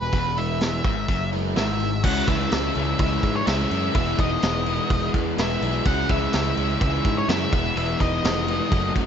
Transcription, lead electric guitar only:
Already playing: B4
0.38 E5
1.57 E5
2.04 F#5
2.27 E5
3.00 E5
3.36 C#5
3.47 E5
3.96 E5
4.20 D#5
5.40 E5
5.86 F#5
6.10 E5
6.82 E5
7.18 C#5
7.29 E5
7.77 E5
8.01 D#5

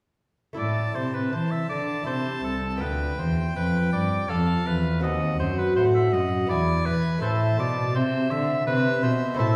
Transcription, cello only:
0.58 A2
0.96 C3
1.33 E3
1.70 D3
2.07 C3
2.44 C2
2.81 D2
3.18 E2
3.56 F2
3.93 G2
4.30 F2
4.67 E2
5.03 D#2
5.40 F#2
5.77 A2
6.13 F#2
6.50 E2
6.86 E3
7.23 A2
7.59 B2
7.95 C3
8.31 D3
8.67 C3
9.03 B2
9.40 A2

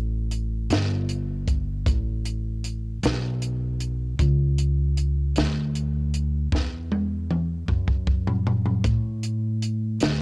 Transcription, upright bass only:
Already playing: A1
0.70 G1
1.87 A1
3.03 B1
4.19 C#2
5.37 D2
6.53 E2
7.69 F#2
8.85 A2
10.01 D2

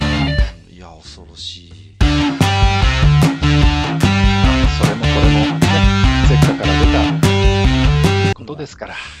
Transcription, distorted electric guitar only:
0.00 D3 A3 D4
2.01 D3 D4
2.22 muted distorted electric guitar stroke
2.41 G3 G4
2.81 C3 C4
3.03 D3
3.23 muted distorted electric guitar stroke
3.43 D3 D4
3.62 D3 D4
3.84 muted distorted electric guitar stroke
4.04 G3 G4
4.44 C3 C4
4.64 D3
4.84 muted distorted electric guitar stroke
5.03 D3 D4
5.24 D3 D4
5.44 muted distorted electric guitar stroke
5.63 G3 G4
6.04 C3 C4
6.25 D3
6.45 muted distorted electric guitar stroke
6.64 D3 D4
6.84 D3 D4
7.05 muted distorted electric guitar stroke
7.24 G3 G4
7.64 C3 C4
7.85 D3
8.05 G3 G4

